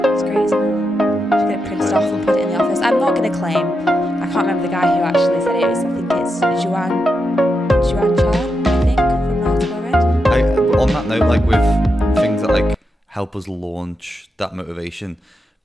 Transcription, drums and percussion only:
7.70 kick loud
7.70 closed hi-hat medium
8.18 kick loud
8.34 cross-stick loud
8.34 snare loud
8.34 closed hi-hat medium
8.66 cross-stick medium
8.66 snare loud
8.82 kick loud
8.98 closed hi-hat medium
9.62 snare medium
9.62 closed hi-hat medium
10.25 kick loud
10.25 closed hi-hat medium
10.73 kick loud
10.89 cross-stick medium
10.89 snare loud
10.89 closed hi-hat medium
11.37 kick loud
11.53 kick loud
11.53 closed hi-hat medium
11.85 kick loud
12.17 snare medium
12.17 closed hi-hat medium

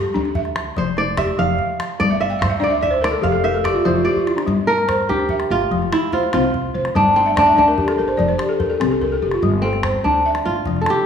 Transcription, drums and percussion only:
0.05 calabash click soft
0.25 calabash click soft
0.35 calabash thump medium
0.45 calabash click soft
0.56 calabash click medium
0.77 calabash thump medium
0.77 calabash click soft
0.97 calabash click soft
1.17 calabash thump medium
1.17 calabash click medium
1.28 calabash click soft
1.59 calabash thump medium
1.80 calabash click medium
2.00 calabash thump medium
2.22 calabash click soft
2.42 calabash thump medium
2.42 calabash click medium
2.63 calabash click soft
2.83 calabash thump medium
2.83 calabash click soft
2.94 calabash click soft
3.04 calabash click medium
3.24 calabash thump medium
3.24 calabash click soft
3.45 calabash click soft
3.65 calabash thump medium
3.65 calabash click medium
3.86 calabash click soft
4.06 calabash thump soft
4.16 calabash thump soft
4.27 calabash click soft
4.38 calabash click soft
4.47 calabash thump medium
4.78 calabash click soft
4.89 calabash thump medium
4.89 calabash click medium
5.19 calabash click soft
5.29 calabash thump medium
5.40 calabash click soft
5.62 calabash click soft
5.72 calabash thump medium
5.82 calabash click soft
5.93 calabash click medium
6.12 calabash thump medium
6.23 calabash click soft
6.33 calabash click medium
6.44 calabash click soft
6.54 calabash thump medium
6.85 calabash click soft
6.96 calabash thump medium
7.27 calabash click soft
7.37 calabash thump medium
7.37 calabash click medium
7.68 calabash click soft
7.78 calabash thump medium
7.88 calabash click medium
8.09 calabash click soft
8.19 calabash thump medium
8.29 calabash click soft
8.39 calabash click medium
8.60 calabash thump medium
8.71 calabash click soft
8.81 calabash click medium
8.92 calabash click soft
9.02 calabash thump medium
9.32 calabash click soft
9.42 calabash thump medium
9.73 calabash click soft
9.83 calabash thump medium
9.83 calabash click medium
10.35 calabash click soft
10.56 calabash click soft
10.66 calabash thump medium
10.76 calabash click soft
10.86 calabash click medium

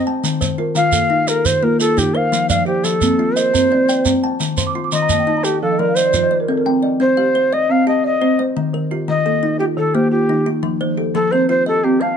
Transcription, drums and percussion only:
0.24 shekere medium
0.42 shekere medium
0.76 shekere medium
0.92 shekere medium
1.28 shekere medium
1.45 shekere medium
1.80 shekere medium
1.98 shekere medium
2.33 shekere medium
2.50 shekere medium
2.84 shekere medium
3.01 shekere medium
3.37 shekere medium
3.55 shekere medium
3.89 shekere medium
4.05 shekere medium
4.40 shekere medium
4.57 shekere medium
4.92 shekere medium
5.09 shekere medium
5.44 shekere medium
5.96 shekere medium
6.14 shekere medium

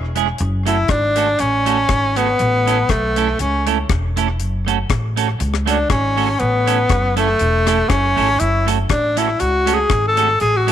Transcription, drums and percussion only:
0.16 closed hi-hat medium
0.38 closed hi-hat medium
0.67 closed hi-hat medium
0.88 kick loud
0.88 cross-stick loud
0.88 closed hi-hat medium
1.16 closed hi-hat medium
1.39 closed hi-hat medium
1.66 closed hi-hat medium
1.89 kick loud
1.89 cross-stick loud
1.89 closed hi-hat medium
2.16 closed hi-hat medium
2.39 closed hi-hat medium
2.67 closed hi-hat medium
2.89 kick loud
2.89 cross-stick loud
2.89 closed hi-hat medium
3.16 closed hi-hat medium
3.39 closed hi-hat medium
3.67 closed hi-hat medium
3.89 kick loud
3.89 cross-stick loud
3.89 closed hi-hat medium
4.17 closed hi-hat medium
4.40 closed hi-hat medium
4.68 closed hi-hat medium
4.90 kick loud
4.90 cross-stick loud
4.90 closed hi-hat medium
5.17 closed hi-hat medium
5.40 closed hi-hat medium
5.54 cross-stick medium
5.68 closed hi-hat medium
5.90 kick loud
5.90 cross-stick loud
5.90 closed hi-hat medium
6.17 open hi-hat medium
6.40 closed hi-hat medium
6.68 closed hi-hat medium
6.89 kick loud
6.89 cross-stick loud
6.89 closed hi-hat medium
7.17 closed hi-hat medium
7.39 closed hi-hat medium
7.67 cross-stick medium
7.67 closed hi-hat medium
7.90 kick loud
7.90 cross-stick loud
7.90 closed hi-hat medium
8.17 open hi-hat medium
8.40 closed hi-hat medium
8.68 closed hi-hat medium
8.89 kick loud
8.89 cross-stick loud
8.89 closed hi-hat medium
9.17 closed hi-hat medium
9.40 closed hi-hat medium
9.67 closed hi-hat loud
9.90 kick loud
9.90 cross-stick loud
9.90 closed hi-hat medium
10.17 closed hi-hat medium
10.40 closed hi-hat medium
10.68 closed hi-hat medium

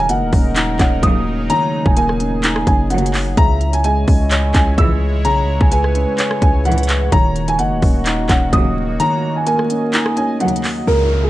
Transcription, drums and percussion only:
0.09 closed hi-hat medium
0.33 kick loud
0.33 open hi-hat medium
0.56 clap loud
0.56 closed hi-hat medium
0.79 kick loud
0.79 clap loud
0.79 closed hi-hat medium
1.03 kick loud
1.03 closed hi-hat medium
1.50 closed hi-hat medium
1.86 kick loud
1.97 closed hi-hat medium
2.09 cross-stick medium
2.20 closed hi-hat medium
2.44 clap loud
2.44 closed hi-hat medium
2.56 cross-stick loud
2.67 kick medium
2.67 closed hi-hat medium
2.90 closed hi-hat medium
2.98 closed hi-hat medium
3.06 closed hi-hat medium
3.14 clap loud
3.14 open hi-hat medium
3.37 kick loud
3.37 closed hi-hat medium
3.61 closed hi-hat medium
3.73 closed hi-hat medium
3.84 closed hi-hat medium
4.08 kick loud
4.08 open hi-hat medium
4.31 clap loud
4.31 closed hi-hat medium
4.54 kick loud
4.54 clap loud
4.54 closed hi-hat medium
4.78 kick loud
4.78 closed hi-hat medium
5.25 closed hi-hat medium
5.61 kick loud
5.72 closed hi-hat medium
5.84 cross-stick medium
5.95 closed hi-hat medium
6.18 clap loud
6.18 closed hi-hat medium
6.31 cross-stick medium
6.42 kick loud
6.42 closed hi-hat medium
6.65 closed hi-hat soft
6.72 closed hi-hat medium
6.78 closed hi-hat medium
6.83 closed hi-hat medium
6.89 clap loud
6.89 closed hi-hat medium
7.12 kick loud
7.12 closed hi-hat medium
7.36 closed hi-hat soft
7.48 closed hi-hat medium
7.59 closed hi-hat medium
7.82 kick loud
7.82 open hi-hat medium
8.06 clap loud
8.06 closed hi-hat medium
8.29 kick loud
8.29 clap loud
8.29 closed hi-hat medium
8.53 kick loud
8.53 closed hi-hat medium
9.00 closed hi-hat medium
9.47 closed hi-hat medium
9.59 cross-stick medium
9.70 closed hi-hat medium
9.93 clap loud
9.93 closed hi-hat medium
10.06 cross-stick loud
10.17 closed hi-hat medium
10.40 closed hi-hat medium
10.48 closed hi-hat medium
10.56 closed hi-hat medium
10.64 clap loud
10.64 open hi-hat medium

